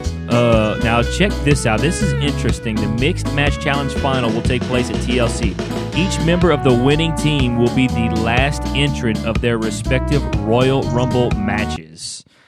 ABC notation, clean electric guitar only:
X:1
M:4/4
L:1/16
Q:"Swing" 1/4=122
K:Bdor
V:1 name="Clean electric guitar"
z2 [B,DG] z3 [B,DG] z3 [B,DG] z3 [B,DG] z | z2 [B,EG] z3 [B,EG] z3 [B,EG] z3 [B,EG] z | z2 [B,EG] z3 [B,EG] z3 [B,EG] z3 [B,EG] z | z2 [A,DF] z3 [A,DF] z3 [A,DF] z3 [A,DF] z |
z2 [G,DE] z3 [G,DE] z3 [G,DE] z3 [G,DE] z | z2 [F,A,^D] z3 [F,A,D] z3 [F,A,D] z3 [F,A,D] z |]